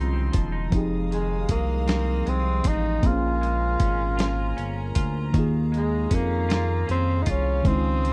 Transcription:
Already playing: C2 C#3 D#3 F3 G#3 C4 D#4 F4 D#5 C6
0.13 C4
0.33 E1 F3, kick, closed hi-hat
0.52 D#4
0.70 F1 F2 F3 G#3 C4 D#4 F5 D#6, kick, closed hi-hat
0.76 G4 G#4
1.11 D#3 G#3, closed hi-hat
1.49 C2 G#3 A#3, kick, closed hi-hat
1.87 C4, snare, closed hi-hat
2.26 C2 G#3 C4, closed hi-hat
2.64 A1 C4 D#4, kick, closed hi-hat
3.01 A#1 A#2 A#3 C4 A#4 G#5 A#5, kick, closed hi-hat
3.06 F4 G#4 C5
3.11 C#4
3.41 G#3, closed hi-hat
3.80 G#1 C#4, kick, closed hi-hat
4.17 F4, snare, closed hi-hat
4.57 G1 C#4, closed hi-hat
4.95 D2 F4, kick, closed hi-hat
5.32 D#2 D#3 A#3 D#4 G#4 F5, kick, closed hi-hat
5.38 F4 G#4
5.72 G#3, closed hi-hat
5.76 G#3
6.11 F2 C#4, kick, closed hi-hat
6.15 A#3
6.49 F4, snare, closed hi-hat
6.87 F2 C4 C#4, closed hi-hat
7.22 D#4, closed hi-hat
7.26 C2 C#4 F4, kick
7.63 C#2 C#3 D#3 G#3 C4 C5 D#6, kick, closed hi-hat
7.67 C4 D#4 E4
7.76 F4
8.03 F3, closed hi-hat

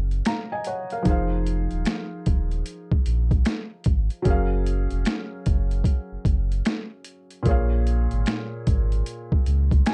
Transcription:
Already playing: F#1 F#3 C#4 G#4 A#4 F5
0.11 closed hi-hat
0.25 F5 A#5, finger snap, snare, closed hi-hat
0.52 D#5 G#5
0.64 C#5 F#5, closed hi-hat
0.90 A#4 F5, closed hi-hat
1.02 F1 F3 D#4, kick, closed hi-hat
1.07 G#4 C5
1.11 F5
1.47 closed hi-hat
1.71 D#1, closed hi-hat
1.85 finger snap, snare, closed hi-hat
2.26 D#1, kick, closed hi-hat
2.51 closed hi-hat
2.66 closed hi-hat
2.92 A#1, kick
3.06 A#1, closed hi-hat
3.31 kick, closed hi-hat
3.45 finger snap, snare, closed hi-hat
3.84 G#1, kick, closed hi-hat
4.10 closed hi-hat
4.22 F#1 F#3 C#4, kick, closed hi-hat
4.26 G#4 A#4
4.30 F5
4.66 closed hi-hat
4.91 F1, closed hi-hat
5.05 finger snap, snare, closed hi-hat
5.46 F#1, kick, closed hi-hat
5.71 closed hi-hat
5.84 kick, closed hi-hat
6.12 F#1
6.25 F#1, kick, closed hi-hat
6.52 closed hi-hat
6.65 finger snap, snare, closed hi-hat
7.04 closed hi-hat
7.30 closed hi-hat
7.43 A#1 A#2 A#3, kick, closed hi-hat
7.47 G#4 C#5
7.51 F5
7.87 closed hi-hat
8.11 G#1, closed hi-hat
8.26 finger snap, snare, closed hi-hat
8.67 G#1, kick, closed hi-hat
8.92 closed hi-hat
9.06 closed hi-hat
9.32 C#2, kick
9.46 C#2, closed hi-hat
9.71 kick, closed hi-hat
9.86 G#5, finger snap, snare, closed hi-hat

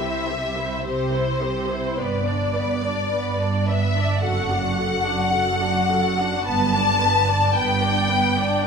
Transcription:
Already playing: C2 C3 E5
0.02 E4 C5
0.29 C4 G4
0.58 E4 C5
0.85 C2 C3 C4 G4 C5
1.13 E4 C5
1.42 C4 G4
1.69 E4 C5
1.97 G1 G2 B3 B4 D5
2.26 D4 D5
2.55 B3 B4
2.83 D4 D5
3.12 G1 G2 B3 B4
3.40 D4 D5
3.67 B3 B4 E5
3.96 D4 D5
4.23 F#1 F#2 F#4 A4 F#5
4.50 D4 F#4
4.78 F#4 A4
5.05 D4 F#4
5.33 F#1 F#2 F#4 A4
5.62 D4 F#4
5.91 F#4 A4
6.18 D4 F#4
6.45 G1 G2 B3 B4 A5
6.74 D4 D5
7.02 B3 B4
7.28 D4 D5
7.54 G1 G2 B3 B4 G5
7.83 D4 D5
8.10 B3 B4
8.38 D4 D5

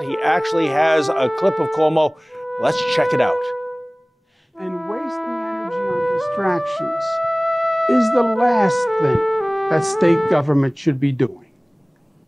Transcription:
0.03 B4
0.10 A4
0.65 G4
1.19 A4
2.30 B4
4.56 E4
5.69 B4
6.21 D5
6.77 E5
8.36 B4
8.88 A4
9.41 G4
9.94 A4

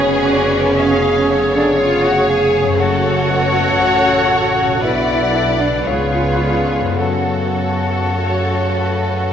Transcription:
Already playing: F1 F2 B2 C#3 B3 C#4 G#4 B4 C#5 G#5
0.26 F#4 D5
0.77 B2 G#4 C#5 F5
1.29 C#3 A4 C#5
1.54 D4 D5
1.77 F4 G#4 C#5 F5
2.04 F#4 F#5
2.29 G#4 G#5
2.61 F#2
2.65 A3
2.70 C#4
2.75 F#4 A4 C#5 F#5
2.79 F#1 C#3 A3 F#4 A4 F#5
3.26 B2 C#5
3.79 A1 C#3
4.63 B2
4.68 B3
4.73 D4
4.78 B2 B3 F#4 B4 D5 F#5
4.82 B1 D3 D4 E4 B4 E5
5.34 A4
5.61 D4 D5
5.69 C#3
5.73 G#3
5.78 C#4
5.82 G#4 B4 C#5
5.86 C#2 G#2 C#3 C#4 F4 G#4 C#5 F5
6.44 D3
6.80 F#2
6.85 A3
6.90 C#4
6.95 A4 C#5 F#5
6.99 F#2 C#3 F#4 A4 F#5
8.17 A3 C#5
8.75 B4

